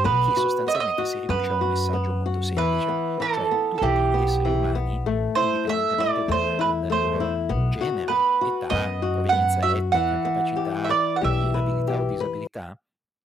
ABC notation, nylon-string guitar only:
X:1
M:4/4
L:1/8
Q:1/4=97
K:Em
V:1 name="Nylon-string guitar"
B, F B, F B, F B, F | E, B, E, B, E, B, E, B, | A, E A, E A, E A, E | B, F B, F B, F B, F |
E, B, G B G B G B |]